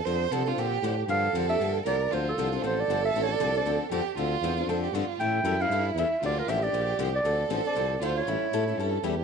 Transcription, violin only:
X:1
M:4/4
L:1/8
Q:"Swing" 1/4=234
K:Dm
V:1 name="Violin"
c2 A F G3 z | A6 B2 | F4 A4- | A6 G2 |
F4 A G F2 | E8 | F2 G6 | A6 F2 |
E4 A2 G2 |]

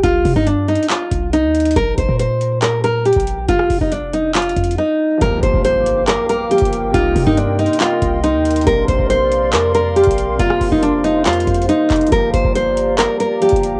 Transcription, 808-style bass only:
X:1
M:4/4
L:1/16
Q:1/4=139
K:Gm
V:1 name="808-style bass" clef=bass
C,,2 C, G,,4 z3 C,,3 E,,3 | B,,,2 B,,, B,,8- B,,2 B,,,3 | F,,,2 F,,, F,,,6- F,,, F,,2 z4 | G,,,2 G,,, G,,,6 z4 G,,,3 |
C,,2 C, G,,4 z3 C,,3 E,,3 | B,,,2 B,,,6 F,,4- F,, B,,,3 | F,,,2 F,,,6 F,,2 F,,2 z2 F,,,2 | G,,,2 G,,, G,,,6 z4 G,,,3 |]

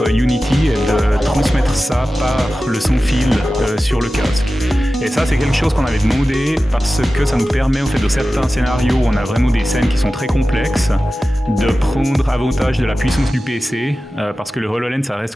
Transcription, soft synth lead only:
X:1
M:4/4
L:1/16
Q:"Swing 16ths" 1/4=129
K:G#m
V:1 name="Soft synth lead"
z6 G G z8 | z6 F F z4 z G G z | z F F z4 z C z B,6 | z6 F F z4 z G G G |
z6 G G z8 | z16 | z16 | z16 |]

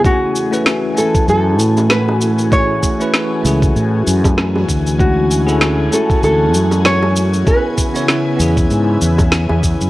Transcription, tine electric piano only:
X:1
M:4/4
L:1/16
Q:"Swing 16ths" 1/4=97
K:F#m
V:1 name="Tine electric piano"
[A,CEG]3 [A,CEB]3 [A,CEg]8- [A,CEg]2 | [A,CEG]3 [A,CEB]3 [A,CEG]8- [A,CEG]2 | [G,CEF]3 [CEGA]3 [A,CEF]8- [A,CEF]2 | [B,CEG]3 [B,CEc]3 [B,CEG]8- [B,CEG]2 |]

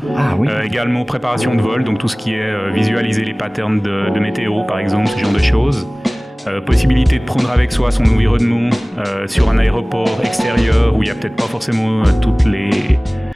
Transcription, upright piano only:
X:1
M:4/4
L:1/16
Q:"Swing 16ths" 1/4=90
K:Bm
V:1 name="Upright piano"
z16 | z8 z3 [cf] [Be] [Fcf] [FBa] [EA]- | [EA] z12 z3 | z8 z3 [cf] [Be] [Fcf] [FBa] [EA]- |
[EA] z12 z3 |]
V:2 name="Upright piano"
[D,A,B,CF]8 [A,,E,A,B,=CF]8 | [G,A,B,DF]8 [F,A,CEF]8 | [D,A,B,CF]8 [A,,E,A,B,=CF]8 | [G,A,B,DF]8 [F,A,CEF]8 |
[D,A,B,CF]8 [A,,E,A,B,=CF]8 |]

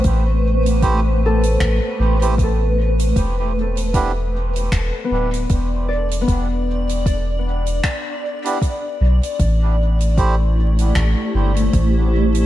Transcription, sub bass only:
X:1
M:4/4
L:1/8
Q:"Swing 16ths" 1/4=77
K:Am
V:1 name="Sub bass" clef=bass
A,,,4 A,,, A,,,3 | E,,,4 E,,, D,,, E,,,2 | E,,,4 z3 B,,, | A,,,4 A,,, G,,, A,,,2 |]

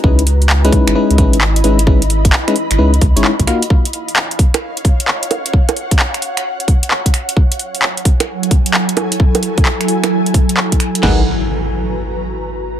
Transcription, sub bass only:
X:1
M:4/4
L:1/16
Q:"Swing 16ths" 1/4=131
K:G#m
V:1 name="Sub bass" clef=bass
C,,6 z G,,, z C,, G,,,4 G,,,2- | G,,,4 z3 G,,, C,,2 C,, G,,, z C,, z2 | z16 | z16 |
z16 | z16 | G,,,2 z12 z2 |]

